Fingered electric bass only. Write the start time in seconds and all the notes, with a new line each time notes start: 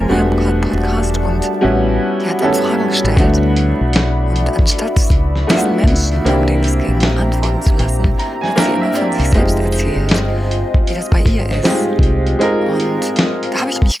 0.10 E1
0.73 E1
1.64 A1
3.04 A1
3.18 D2
3.81 B1
4.97 muted fingered electric bass stroke
5.11 C#2
5.85 C#2
6.25 C2
6.88 A#1
7.79 A#1
9.19 C2
9.33 F1
9.96 G1
11.12 muted fingered electric bass stroke
11.26 G#1
12.00 C2